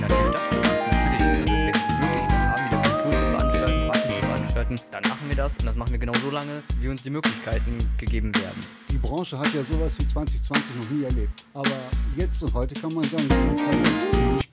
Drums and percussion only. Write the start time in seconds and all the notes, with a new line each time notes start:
0.09 kick, closed hi-hat
0.37 closed hi-hat
0.64 snare, clap, closed hi-hat
0.92 kick, closed hi-hat
1.19 kick, closed hi-hat
1.47 kick, closed hi-hat
1.74 snare, clap, closed hi-hat
2.02 open hi-hat
2.29 kick, closed hi-hat
2.57 closed hi-hat
2.84 snare, clap, closed hi-hat
3.12 kick, closed hi-hat
3.39 kick, closed hi-hat
3.67 kick, closed hi-hat
3.94 snare, clap, closed hi-hat
4.10 closed hi-hat
4.22 open hi-hat
4.37 closed hi-hat
4.49 kick, closed hi-hat
4.77 closed hi-hat
5.04 snare, clap, closed hi-hat
5.32 kick, closed hi-hat
5.59 kick, closed hi-hat
5.87 kick, closed hi-hat
6.15 snare, clap, closed hi-hat
6.42 closed hi-hat
6.70 kick, closed hi-hat
6.98 closed hi-hat
7.24 snare, clap, closed hi-hat
7.52 kick, closed hi-hat
7.80 kick, closed hi-hat
8.07 kick, closed hi-hat
8.35 snare, clap, closed hi-hat
8.62 closed hi-hat
8.90 kick, closed hi-hat
9.17 closed hi-hat
9.45 snare, clap, closed hi-hat
9.72 kick, closed hi-hat
10.00 kick, closed hi-hat
10.27 kick, closed hi-hat
10.55 snare, clap, closed hi-hat
10.82 closed hi-hat
11.10 kick, closed hi-hat
11.38 closed hi-hat
11.65 snare, clap, closed hi-hat
11.93 kick, closed hi-hat
12.20 kick, closed hi-hat
12.47 kick, closed hi-hat
12.75 snare, closed hi-hat
12.90 closed hi-hat
13.03 snare, closed hi-hat
13.17 snare, closed hi-hat
13.30 kick, closed hi-hat
13.58 closed hi-hat
13.85 snare, clap, closed hi-hat
14.13 kick, closed hi-hat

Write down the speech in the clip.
natürlich stattgeben. Natürlich. Also wenn wir die Möglichkeit haben, wieder Kultur zu veranstalten, Partys zu veranstalten, dann machen wir das. Und das machen wir genau so lange, wie uns die Möglichkeiten gegeben werden. Die Branche hat ja sowas wie 2020 noch nie erlebt. Aber jetzt und heute kann man sagen, die Kufa ist eigentlich ziemlich